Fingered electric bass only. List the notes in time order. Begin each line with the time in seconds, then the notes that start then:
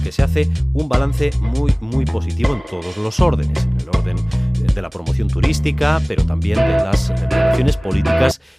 0.20 E2
0.58 C2
0.95 B1
1.33 B1
1.94 D2
2.08 E2
3.20 D2
3.58 B1
3.94 A1
4.33 B1
5.07 C2
5.44 D2
5.82 D2
6.19 E2
6.57 C2
6.94 B1
7.32 B1
7.92 D2
8.07 E2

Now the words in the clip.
que se hace un balance muy muy positivo en todos los órdenes, en el orden eh, de la promoción turística, pero también de las eh, relaciones políticas